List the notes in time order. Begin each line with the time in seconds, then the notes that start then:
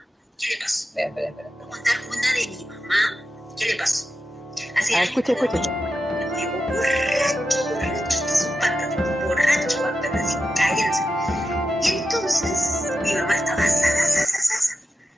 0.91 D2 A2
5.34 D4 D5
5.46 E5
5.52 D2 A2 F4 F5, frame drum
5.72 frame drum
5.82 E4 E5
5.91 D4 D5, frame drum
6.10 E4, frame drum
6.29 F4 F5
6.50 frame drum
6.58 E4 E5
6.68 C4 C5, frame drum
6.87 C4, frame drum
7.07 D4 D5, frame drum
7.26 frame drum
7.35 B3 B4
7.45 C4 C5
7.64 D4 D5, frame drum
7.75 E4 E5
7.82 F4 F5, frame drum
8.02 frame drum
8.12 E4 E5
8.21 D4 D5, frame drum
8.40 frame drum
8.60 F4 F5
8.80 frame drum
8.89 E4 E5
8.97 C4 C5, frame drum
9.18 C4
9.37 D4 D5
9.56 frame drum
9.65 B3 B4
9.75 C4 C5, frame drum
9.93 E4 E5, frame drum
10.03 D4 D5
10.10 D2 A2 F4 F5, frame drum
10.33 frame drum
10.40 G4 G5
10.51 frame drum
10.69 A4 A5, frame drum
10.83 A4
10.87 G4 G5
11.06 F4 F5, frame drum
11.25 G4 G5, frame drum
11.46 F4 F5, frame drum
11.64 E4 E5
11.68 frame drum
11.86 frame drum
12.05 G4 G5
12.23 D4 D5, frame drum
12.32 E4 E5
12.41 F4 F5, frame drum
12.62 frame drum
12.72 E4 E5
12.80 D4 D5, frame drum
12.89 C5
12.96 D4 D5
13.01 frame drum
13.19 F4 F5
13.38 E4 E5, frame drum
13.58 D4 D5, frame drum
13.78 frame drum
13.97 frame drum
14.16 frame drum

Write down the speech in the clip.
¿Qué le pasó? Espera, espera, espera. Voy a contar una de mi mamá. ¿Qué le pasó? Así ah, escucha, escucha. Llegó borracho, borracho hasta sus patas. Borracho, ¿va? pero así cállense. Y entonces mi mamá estaba asada, asada, asada.